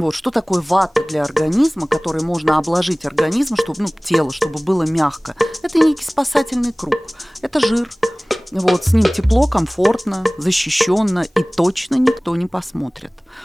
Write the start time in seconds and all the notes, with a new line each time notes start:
0.53 shaker
0.69 shaker
0.81 shaker
0.96 cross-stick, shaker
1.10 shaker
1.25 shaker
1.37 cross-stick, shaker
1.52 shaker
1.65 shaker
1.80 shaker
1.92 cross-stick, shaker
2.08 shaker
2.19 shaker
2.34 shaker
2.48 cross-stick
2.64 shaker
2.75 shaker
2.91 shaker
3.03 shaker
3.18 cross-stick, shaker
3.32 shaker
3.47 shaker
3.59 cross-stick, shaker
3.75 shaker
3.87 shaker
4.02 shaker
4.14 cross-stick, shaker
4.30 shaker
4.41 cross-stick, shaker
4.57 shaker
4.86 shaker
4.98 shaker
5.13 shaker
5.26 shaker
5.40 cross-stick, shaker
5.54 shaker
5.69 shaker
5.81 cross-stick, shaker
5.97 shaker
6.09 shaker
6.25 shaker
6.36 cross-stick, shaker
6.52 shaker
6.63 shaker
6.79 shaker
6.92 cross-stick
7.08 shaker
7.20 shaker
7.35 shaker
7.62 cross-stick, shaker
7.76 shaker
7.91 shaker
8.03 cross-stick, shaker
8.19 shaker
8.31 snare, shaker
8.47 shaker
8.59 shaker
8.68 snare
8.74 shaker
8.86 mid tom, shaker
9.01 snare, shaker
9.14 shaker
9.23 floor tom
9.31 shaker
9.42 shaker
9.58 shaker
9.70 shaker
9.84 cross-stick, shaker
9.99 shaker
10.13 shaker
10.25 cross-stick, shaker
10.41 shaker
10.53 shaker
10.69 shaker
10.81 cross-stick, shaker
10.96 shaker
11.08 shaker
11.23 shaker
11.37 cross-stick
11.53 shaker
11.64 shaker
11.80 shaker
11.92 shaker
12.07 cross-stick, shaker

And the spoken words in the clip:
Вот, что такое вата для организма, которой можно обложить организм, чтобы, ну, тело, чтобы было мягко? Это некий спасательный круг. Это жир, вот, с ним тепло, комфортно, защищенно, и точно никто не посмотрит.